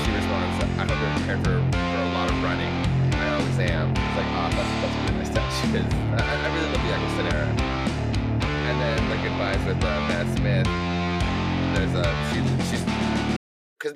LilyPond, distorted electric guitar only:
\new Staff \with { instrumentName = "Distorted electric guitar" } { \clef bass \time 4/4 \key f \major \tempo 4 = 108 <f, c f>4 <f, c>8 <d a d'>8 <f, c>8 <f, c>8 <f c' f'>4 | <f, c f>4 <f, c>8 <d a d'>8 <f, c>8 <f, c>8 <d, a, d>4 | <d, a, d>4 <d, a,>8 <c g c'>8 <d, a,>8 <d, a,>8 <d a d'>4 | <d, a, d>4 <d, a,>8 <c g c'>8 <d, a,>8 <d, a,>8 <d a d'>4 |
<f, c f>4 <f, c>8 <d a d'>8 <f, c>8 <f, c>8 <f c' f'>4 | <f, c f>4 <f, c>8 <d a d'>8 <f, c>8 <f, c>8 <d, a, d>4 | }